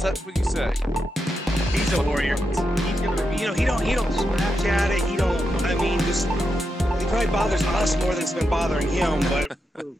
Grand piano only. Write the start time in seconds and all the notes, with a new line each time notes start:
1.97 G#3 G#4
2.57 F3 F4
3.17 D#3 D#4
3.58 D#3 D#4
4.18 G3 G4
4.59 F3 F4
5.19 A#3 A#4
5.79 G3 G4
6.40 F3 F4
6.80 F3 F4
7.40 D#3 D#4
7.81 D#3 D#4
8.41 G#3 G#4
9.02 F3 F4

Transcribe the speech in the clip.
That's what you say. he's Yeah, a warrior. He's, he's gonna be. You know, he don't. He don't scratch at it. He don't. I mean, just it probably bothers us more than it's been bothering him. But